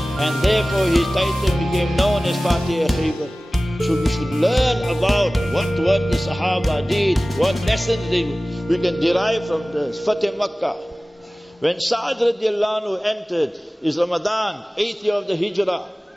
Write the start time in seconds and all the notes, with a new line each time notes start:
Already playing: C2 D#3 A#3 C4 D#4 G4 A#4 C5 C6
0.17 C3 A#3 D#4 G4 A#4 D#5 F6, hi-hat pedal, open hi-hat
0.31 A#3 D#4 A#4
0.44 C2 C4 D#4 G4 A#4 C5, kick, hi-hat pedal, open hi-hat
0.68 C2 G3 A#3 D#4 G4 A#4 D5 F6, hi-hat pedal, open hi-hat
0.94 C2 G3 A#3 D#4 G4 A#4 D#6, kick, snare, hi-hat pedal, open hi-hat
0.98 A#4
1.20 C2 G3 A#3 C4 D#4 G4 A#4 D5 C6, hi-hat pedal, open hi-hat
1.46 C#2 C#3 F3 C4 C#4 F4 G#4 C5 G#5, kick, hi-hat pedal, open hi-hat
1.72 C#2 C4 C#4 F4 G#4 A#4, hi-hat pedal, open hi-hat
1.86 C4 F4 G#4
1.98 C#2 C#4 F4 G#4 C#5, kick, snare, hi-hat pedal, open hi-hat
2.24 C#3 G#3 C#4 F4 G#4 C#5 A5, hi-hat pedal, open hi-hat
2.38 C4 F4 G#4
2.49 F1 F3 A3 C4 F4 G4 A4 C5, kick, snare, crash
2.88 F1 A3 C4 F4 G4 A4, kick, snare, crash
3.54 A#1 F3, kick, closed hi-hat
3.79 A#1 F3 A4, open hi-hat
4.05 A#1 D4, kick, snare, closed hi-hat
4.31 A#2 F3, open hi-hat
4.57 A#1 A#3 A#4, kick, closed hi-hat
4.83 A#1 D4, open hi-hat
5.09 A#1 A#3 A#4, kick, snare, closed hi-hat
5.35 G1 F3 A#4, kick, open hi-hat
5.60 F3, closed hi-hat
5.86 G1 F3
6.12 G1 D4, kick, snare, closed hi-hat
6.38 G2 F3
6.64 G1 A#3, kick, snare
6.89 G1 D4, snare
7.15 G1 A#3, kick, snare
7.30 snare
7.41 G1 F3, snare
7.55 snare
7.62 F3
7.68 A#1 A#4, kick, ride
7.72 A#3
7.79 D4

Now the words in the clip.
and therefore his title became known as Fatih Khaybar. So we should learn about what, what the Sahaba did, what lessons they, we can derive from this. Fatih Makkah. When Sa'ad radiallahu anhu entered, is Ramadan, eighth year of the Hijrah.